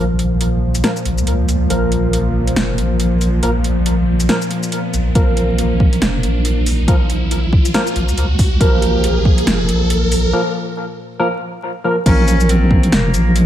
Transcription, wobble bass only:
0.00 0.83 A#1 loud
1.05 1.20 A#1 loud
1.18 1.69 C#2 medium
1.70 2.55 A#1 loud
2.57 2.80 F1 medium
2.78 3.42 A#1 medium
3.43 4.28 A#1 medium
4.94 5.14 A#1 medium
5.15 6.01 A#1 medium
6.02 6.25 F1 medium
6.23 6.87 A#1 medium
6.88 7.73 A#1 medium
7.96 8.10 A#1 loud
8.09 8.60 C#2 medium
8.61 9.46 A#1 loud
9.47 9.70 F1 medium
9.69 10.32 A#1 medium
12.06 12.91 A#1 loud
12.92 13.16 F1 medium
13.14 13.45 A#1 medium

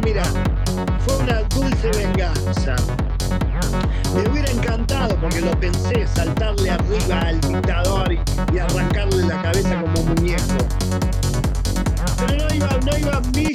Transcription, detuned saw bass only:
0.24 0.42 F#1 loud
0.66 0.84 F#2 medium
1.09 1.26 F#1 loud
1.51 1.69 F#1 medium
1.93 2.11 F#1 loud
2.35 2.53 F#2 medium
2.78 2.95 F#1 loud
3.20 3.38 F#1 medium
3.62 3.80 F#1 medium
4.04 4.22 F#2 medium
4.47 4.64 F#1 loud
4.89 5.07 F#1 medium
5.31 5.49 F#1 medium
5.74 5.91 F#2 medium
6.16 6.33 F#1 loud
6.58 6.76 F#1 loud
7.00 7.18 F#1 loud
7.42 7.60 F#2 medium
7.85 8.02 F#1 loud
8.27 8.45 F#1 medium
8.69 8.87 F#1 loud
9.11 9.29 F#2 medium
9.54 9.71 F#1 medium
9.96 10.14 E1 loud
10.38 10.56 F#1 medium
10.81 10.98 F#2 medium
11.23 11.40 F#1 loud
11.65 11.83 F#1 medium
12.07 12.25 F#1 loud
12.50 12.67 F#2 medium
12.92 13.09 F#1 loud
13.34 13.48 F#1 medium

